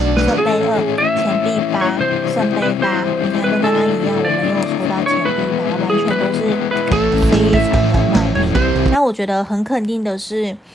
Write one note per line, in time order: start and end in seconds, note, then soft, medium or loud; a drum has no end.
0.00 0.27 B1 medium
0.00 0.16 A3 medium
0.00 0.17 A3 medium
0.00 0.37 D4 medium
0.00 0.38 D4 medium
0.00 0.16 F#4 medium
0.00 0.17 F#4 medium
0.00 0.37 F#4 medium
0.00 0.15 D5 medium
0.00 0.16 D5 medium
0.16 0.36 A3 medium
0.16 0.38 D4 medium
0.16 0.38 F#4 medium
0.16 0.36 B4 medium
0.16 0.37 D5 medium
0.16 snare medium
0.27 snare medium
0.36 0.76 A2 medium
0.36 0.77 E3 loud
0.36 0.78 A3 medium
0.36 0.78 C#4 loud
0.36 0.80 E4 loud
0.36 0.83 A4 loud
0.77 1.18 A2 medium
0.77 1.18 E3 loud
0.77 1.00 A3 loud
0.77 0.99 C#4 loud
0.77 0.98 E4 loud
0.83 1.01 G#4 loud
0.98 1.18 A3 medium
0.98 1.19 C#4 medium
0.98 1.21 E4 medium
0.98 1.83 E5 loud
1.18 1.59 E3 medium
1.18 1.59 A3 medium
1.18 1.60 C#4 medium
1.18 1.62 E4 medium
1.59 2.00 E3 medium
1.59 1.81 A3 medium
1.59 1.79 C#4 medium
1.59 1.78 E4 medium
1.78 2.00 A3 medium
1.78 2.00 C#4 medium
1.78 2.03 E4 medium
1.78 1.87 C#5 loud
1.99 2.39 C3 medium
1.99 2.40 E3 loud
1.99 2.40 G3 medium
1.99 2.41 C4 medium
1.99 2.43 E4 medium
1.99 2.62 C5 loud
2.40 2.82 C3 loud
2.40 2.81 E3 loud
2.40 2.63 G3 loud
2.40 2.61 C4 loud
2.40 2.60 E4 loud
2.61 2.82 G3 medium
2.61 2.83 C4 medium
2.61 2.84 E4 medium
2.61 2.68 B4 medium
2.81 3.22 E3 medium
2.81 3.22 G3 medium
2.81 3.23 C4 medium
2.81 3.26 E4 medium
2.81 3.40 C5 loud
3.23 3.62 E3 medium
3.23 3.45 G3 medium
3.23 3.43 C4 medium
3.23 3.42 E4 loud
3.42 3.64 G3 medium
3.42 3.63 C4 medium
3.42 3.66 E4 medium
3.42 3.63 B4 medium
3.63 4.03 D3 medium
3.63 4.04 A3 loud
3.63 4.05 D4 loud
3.63 4.07 E4 loud
3.63 4.27 A4 loud
4.04 4.43 D3 medium
4.04 4.26 A3 loud
4.04 4.25 D4 loud
4.04 4.23 E4 loud
4.24 4.45 A3 medium
4.24 4.46 D4 medium
4.24 4.47 E4 medium
4.24 5.06 D5 loud
4.44 4.84 D3 medium
4.44 4.85 A3 medium
4.44 4.86 D4 medium
4.44 4.88 E4 loud
4.85 5.26 D3 medium
4.85 5.08 A3 medium
4.85 5.06 D4 medium
4.85 5.06 E4 medium
5.06 5.27 A3 medium
5.06 5.27 D4 medium
5.06 5.30 E4 medium
5.06 5.28 C#5 loud
5.25 5.67 E3 medium
5.25 5.68 G#3 loud
5.25 5.69 B3 loud
5.25 5.84 B4 loud
5.30 5.71 E4 loud
5.68 6.08 E3 medium
5.68 5.90 G#3 loud
5.68 5.89 B3 loud
5.68 5.88 E4 loud
5.88 6.09 G#3 medium
5.88 6.10 B3 medium
5.88 6.12 E4 medium
5.88 6.11 G#4 medium
6.09 6.49 E3 medium
6.09 6.49 G#3 medium
6.09 6.51 B3 medium
6.09 6.52 E4 medium
6.09 6.70 B4 loud
6.49 6.92 E3 medium
6.49 6.73 G#3 medium
6.49 6.71 B3 medium
6.49 6.70 E4 medium
6.71 6.92 G#3 medium
6.71 6.91 B3 medium
6.71 6.94 E4 medium
6.71 6.90 B4 medium
6.91 7.07 A1 loud
6.91 7.30 A2 medium
6.91 7.32 E3 loud
6.91 7.32 A3 medium
6.91 7.33 C#4 loud
6.91 7.35 E4 loud
6.91 7.55 A4 loud
6.91 7.11 A4 medium
6.91 kick loud
6.91 crash loud
7.12 7.28 A1 loud
7.12 7.32 A3 soft
7.12 7.32 C#4 medium
7.12 7.33 E4 medium
7.12 7.32 A4 medium
7.12 crash medium
7.22 kick medium
7.31 7.64 A1 medium
7.31 7.73 A2 loud
7.31 7.72 E3 loud
7.31 7.55 A3 medium
7.31 7.53 C#4 loud
7.31 7.52 E4 loud
7.31 7.52 A4 medium
7.31 snare loud
7.31 crash medium
7.53 7.73 A3 medium
7.53 7.74 C#4 medium
7.53 7.75 E4 medium
7.53 7.74 A4 medium
7.53 8.31 E5 medium
7.53 kick loud
7.53 crash medium
7.72 8.05 A2 medium
7.72 8.13 E3 medium
7.72 8.14 A3 medium
7.72 8.15 C#4 medium
7.72 8.16 E4 medium
7.72 7.93 A4 medium
7.72 kick loud
7.72 crash medium
7.84 snare soft
7.94 8.13 A3 medium
7.94 8.14 C#4 soft
7.94 8.15 E4 medium
7.94 8.14 A4 medium
7.94 kick medium
7.94 crash medium
8.13 8.30 A1 medium
8.13 8.35 A2 loud
8.13 8.55 E3 medium
8.13 8.36 A3 medium
8.13 8.34 C#4 medium
8.13 8.33 E4 medium
8.13 8.34 A4 loud
8.13 snare loud
8.13 crash medium
8.33 8.50 E1 loud
8.33 8.55 A3 medium
8.33 8.54 C#4 medium
8.33 8.57 E4 medium
8.33 8.55 A4 medium
8.33 8.41 C#5 medium
8.33 crash medium
8.45 snare soft
8.54 8.70 C2 loud
8.54 8.94 C3 medium
8.54 8.95 E3 medium
8.54 8.96 G3 medium
8.54 8.96 C4 medium
8.54 8.96 E4 loud
8.54 8.74 G4 medium
8.54 8.96 C5 loud
8.54 kick loud
8.54 crash medium
8.75 8.91 C2 medium
8.75 8.95 C4 soft
8.75 8.96 E4 soft
8.75 8.96 G4 medium
8.75 crash medium
8.86 kick loud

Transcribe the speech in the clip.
圣杯二、钱币八、圣杯八。你看，跟刚刚一样，我们又抽到钱币八，完全都是非常的卖命。那我觉得很肯定的是，